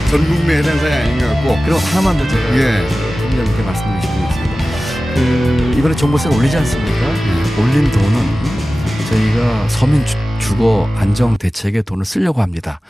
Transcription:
<<
  \new Staff \with { instrumentName = "Lead electric guitar" } { \time 4/4 \key d \lydian \tempo 4 = 106 r4 c''16 d''16 e''4 a''8 e''8 e''16 c''16 | a'2 r8 g''4 a''8 | e''16 d''16 c''8 b'4 r8 c'''16 g''16 e''16 dis''16 d''16 a'16 | g'16 e'16 e'2 r4. |
r1 | }
  \new Staff \with { instrumentName = "Distorted electric guitar" } { \clef bass \time 4/4 \key d \lydian <d a d'>1 | <a, e a>1 | <e, b, e>1 | <a, e a>1 |
<a, e a>1 | }
  \new Staff \with { instrumentName = "Overdriven electric guitar" } { \clef bass \time 4/4 \key d \lydian <d a d'>2.~ <d a d'>8 <d a d'>8 | <a, e a>2.~ <a, e a>8 <a, e a>8 | <e, b, e>2.~ <e, b, e>8 <e, b, e>8 | <a, e a>2.~ <a, e a>8 <a, e a>8 |
<a, e a>1 | }
  \new Staff \with { instrumentName = "Picked electric bass" } { \clef bass \time 4/4 \key d \lydian d,8 d,8 d,8 d,8 d,8 d,8 fis,8 gis,,8 | a,,8 a,,8 a,,8 a,,8 a,,8 a,,8 d,8 dis,8 | e,,8 e,,8 e,,8 e,,8 e,,8 e,,8 a,,8 b,,8 | a,,8 a,,8 a,,8 a,,8 a,,8 a,,8 d,8 a,8 |
a,,1 | }
  \new DrumStaff \with { instrumentName = "Drums" } \drummode { \time 4/4 <hh bd>8 hh8 <hh sn>8 hh16 bd16 <hh bd>8 hh8 <hh sn>8 <hh bd>16 bd16 | <hh bd>8 hh8 <hh sn>8 hh16 bd16 <hh bd>8 hh8 <hh sn>8 <hh bd>16 bd16 | <hh bd>8 hh8 <hh sn>8 hh16 bd16 <hh bd>8 hh8 <hh sn>8 <hh bd>16 bd16 | <hh bd>8 hh8 <hh sn>8 hh16 bd16 <bd sn>16 sn8 sn16 sn8 sn16 sn16 |
<cymc sn tomfh>4 r4 r4 r4 | }
>>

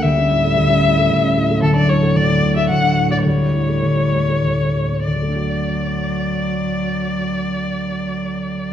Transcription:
<<
  \new Staff \with { instrumentName = "Violin" } { \time 3/4 \key d \major \tempo 4 = 100 e''2. | a'16 d''16 cis''8 d''8. e''16 fis''8. d''16 | cis''2. | d''2.~ |
d''2. | }
  \new Staff \with { instrumentName = "Grand piano" } { \time 3/4 \key d \major d,16 cis'16 a,16 a16 d,16 cis'16 a,16 a16 d,16 cis'16 a,16 a16 | d,16 d'16 a,16 a16 d,16 d'16 a,16 a16 d,16 d'16 a,16 a16 | d,16 e'16 a,16 a16 d,16 e'16 a,16 a16 d,16 e'16 a,16 a16 | <d, d a d' fis' d''>2.~ |
<d, d a d' fis' d''>2. | }
  \new Staff \with { instrumentName = "Cello" } { \clef bass \time 3/4 \key d \major g2. | fis2. | g2~ g8 r8 | fis2.~ |
fis2. | }
>>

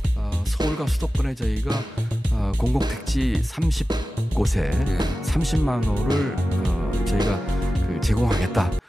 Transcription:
<<
  \new Staff \with { instrumentName = "Analog synth pad" } { \time 4/4 \key bes \minor \tempo 4 = 109 << { r1 | r1 | ges'1 | f'1 | } \\ { r1 | r1 | <des ges bes>1~ | <des ges bes>1 | } >> }
  \new Staff \with { instrumentName = "Analog synth bass" } { \clef bass \time 4/4 \key bes \minor bes,,16 bes,,16 f,16 bes,,16 bes,,16 r16 bes,,16 bes,,16 bes,,16 r16 bes,,16 bes,,16 bes,16 r16 bes,16 bes,16 | bes,,16 bes,,16 bes,,16 bes,,16 bes,,16 r16 bes,,16 bes,,16 bes,16 r16 bes,,16 aes,,16 bes,,16 r16 bes,16 bes,,16 | ges,,16 ges,,16 des,16 ges,,16 ges,,16 r16 ges,,16 ges,,16 ges,,16 r16 ges,,16 ges,,16 ges,16 r16 ges,16 ges,16 | ges,,16 ges,,16 ges,,16 ges,,16 ges,,16 r16 ges,,16 ges,,16 ges,16 r16 ges,,16 des,16 ges,,16 r16 ges,16 ges,,16 | }
  \new DrumStaff \with { instrumentName = "Drums" } \drummode { \time 4/4 <hh bd>8 hh16 hh16 <hh sn>8 <hh bd>16 hh16 <hh bd>8 <hh bd>16 hh16 <hh sn>8 hh16 hh16 | <hh bd>8 hh16 hh16 <hh sn>8 hh16 hh16 <hh bd>8 <hh bd>16 hh16 <hh sn>8 hh16 hh16 | <hh bd>8 hh16 hh16 <hh sn>8 <hh bd>16 hh16 <hh bd>8 <hh bd>16 hh16 <hh sn>8 hh16 hh16 | <hh bd>8 hh16 hh16 <hh sn>8 hh16 hh16 <hh bd>8 <hh bd>16 hh16 <hh sn>8 hh16 hh16 | }
>>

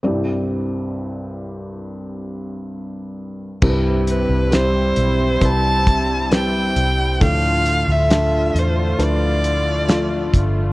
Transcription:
<<
  \new Staff \with { instrumentName = "Violin" } { \time 4/4 \key c \major \tempo 4 = 67 r1 | r8 b'8 c''4 a''4 g''4 | f''8. e''8. c''8 d''4. r8 | }
  \new Staff \with { instrumentName = "Felt piano" } { \time 4/4 \key c \major <c' e' g' d''>1 | <g c' e' bes' b'>4 <g c' e' c''>4 <g c' e' b'>4 <g c' e' b'>4 | <f a d' a'>4 <a d' f' a'>4 <f a d' b'>4 <f a d' f'>4 | }
  \new Staff \with { instrumentName = "Felt piano" } { \clef bass \time 4/4 \key c \major <c, g,>1 | g,4. r2 r8 | a,4. r2 r8 | }
  \new Staff \with { instrumentName = "Analog synth pad" } { \time 4/4 \key c \major r1 | <g c' e'>1 | <d a f'>1 | }
  \new Staff \with { instrumentName = "Fingered electric bass" } { \clef bass \time 4/4 \key c \major r1 | c,8. c,8. b,,8 c,4. c,8 | d,8. d,8. e,8 d,4. g,,8 | }
  \new DrumStaff \with { instrumentName = "Drums" } \drummode { \time 4/4 r4 r4 r4 r4 | <cymc bd>8 hh8 <hh sn>8 hh8 <hh bd>8 <hh bd>8 <hh sn>8 hh8 | <hh bd>8 hh8 <hh sn>8 hh8 hh8 hh8 <hh sn>8 <hh bd>8 | }
>>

